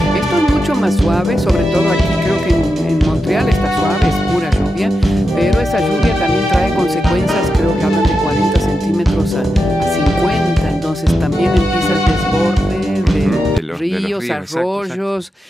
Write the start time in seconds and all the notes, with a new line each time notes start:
Already playing: G1 G3 D4 F#4 B4 D5
0.11 closed hi-hat
0.22 G2, snare, open hi-hat, muted conga, low conga
0.37 closed hi-hat
0.48 G1, kick, closed hi-hat
0.62 closed hi-hat
0.74 G2, closed hi-hat, muted conga
0.87 closed hi-hat
0.99 G2, kick, snare, muted conga, high conga
1.12 closed hi-hat, high conga, low conga
1.24 D#1 G3 D4 F#4 B4, closed hi-hat
1.38 closed hi-hat, high conga, low conga
1.49 E1 E3 E4 F#4 D5 E5, kick, closed hi-hat
1.56 G4
1.63 closed hi-hat
1.75 E2, closed hi-hat, muted conga, high conga
1.88 closed hi-hat
2.00 E1, kick, snare, muted conga, high conga
2.13 closed hi-hat
2.25 E2, open hi-hat, muted conga, low conga
2.39 closed hi-hat
2.50 E1, kick, closed hi-hat, muted conga
2.64 closed hi-hat
2.76 E2, closed hi-hat, muted conga
2.89 closed hi-hat
3.01 E2, kick, snare, muted conga, high conga
3.15 closed hi-hat, high conga, low conga
3.26 G1 G3 D4 F#4 B4 F#5, closed hi-hat, muted conga
3.40 closed hi-hat, high conga, low conga
3.52 kick, closed hi-hat
3.66 closed hi-hat
3.77 G2, closed hi-hat, muted conga, high conga
3.90 closed hi-hat
4.02 G1, kick, snare, high conga
4.16 closed hi-hat
4.27 snare, open hi-hat, low conga
4.41 closed hi-hat
4.52 G1, kick, closed hi-hat, muted conga
4.66 closed hi-hat
4.77 G2, closed hi-hat
4.91 closed hi-hat
5.03 G2, kick, snare, high conga
5.16 closed hi-hat, high conga, low conga
5.28 D#2 D#3 D#4 G4 C5 G5, closed hi-hat
5.35 D5
5.41 closed hi-hat, high conga, low conga
5.53 kick, closed hi-hat
5.67 closed hi-hat
5.78 D#3, closed hi-hat, high conga
5.91 closed hi-hat
6.03 D#2, kick, snare, muted conga, high conga
6.16 closed hi-hat
6.28 D#3, open hi-hat, muted conga, low conga
6.42 closed hi-hat
6.53 D#2, kick, closed hi-hat, muted conga
6.67 closed hi-hat
6.79 D#3, closed hi-hat, muted conga
6.92 closed hi-hat
7.04 D#2 G3 D#4 A#4, kick, snare, high conga
7.19 D4 D5, closed hi-hat, high conga, low conga
7.29 F#1 D#3 G3 D#4 G4 A#4 D#5, open hi-hat, muted conga
7.38 F4 F5
7.43 G4 G5, closed hi-hat, high conga, low conga
7.54 G1 G3 D4 F#4 A4 A#4 A5, kick, closed hi-hat
7.62 B4
7.68 closed hi-hat
7.80 G2, closed hi-hat, muted conga, high conga
7.93 closed hi-hat
8.05 G1, kick, snare, high conga
8.19 closed hi-hat
8.31 G2, open hi-hat, low conga
8.44 closed hi-hat
8.55 G1, kick, closed hi-hat
8.68 closed hi-hat
8.80 G2, closed hi-hat
8.94 closed hi-hat
9.06 G2, kick, snare, muted conga, high conga
9.20 closed hi-hat, high conga, low conga
9.31 D#1 G3 D4 F#4 B4, closed hi-hat, muted conga
9.44 closed hi-hat, high conga, low conga
9.56 E1 E3 E4 G4 D5 G5, kick, closed hi-hat
9.70 closed hi-hat
9.81 E2, closed hi-hat, high conga
9.95 closed hi-hat
10.06 E1, kick, snare, muted conga, high conga
10.20 closed hi-hat
10.31 E2, snare, open hi-hat, low conga
10.46 closed hi-hat
10.56 E1, kick, closed hi-hat
10.70 closed hi-hat
10.82 closed hi-hat, muted conga
10.95 closed hi-hat
11.07 E2, kick, snare, muted conga, high conga
11.21 closed hi-hat, high conga, low conga
11.31 G1 G3 D4 F#4 A4 F#5, closed hi-hat, muted conga
11.39 B4
11.45 closed hi-hat, high conga, low conga
11.57 kick, closed hi-hat
11.70 closed hi-hat
11.82 G2, closed hi-hat, muted conga, high conga
11.95 closed hi-hat
12.07 G1, kick, snare, muted conga, high conga
12.20 closed hi-hat
12.32 G2, open hi-hat, low conga
12.46 closed hi-hat
12.57 G1, kick, closed hi-hat
12.70 closed hi-hat
12.82 G2, closed hi-hat, muted conga
12.95 closed hi-hat
13.06 G2, kick, snare, muted conga, high conga
13.20 closed hi-hat, high conga, low conga
13.31 D#2 D#3 D#4 F#4 A#4 D5 A#5, closed hi-hat, muted conga
13.38 G4
13.45 closed hi-hat, high conga, low conga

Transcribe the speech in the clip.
Esto es mucho más suave, sobre todo aquí creo que en, Montreal está suave, es pura lluvia, pero esa lluvia también trae consecuencias, creo que hablan de 40 centímetros a, a 50, entonces también empieza el desborde de, los, ríos, arroyos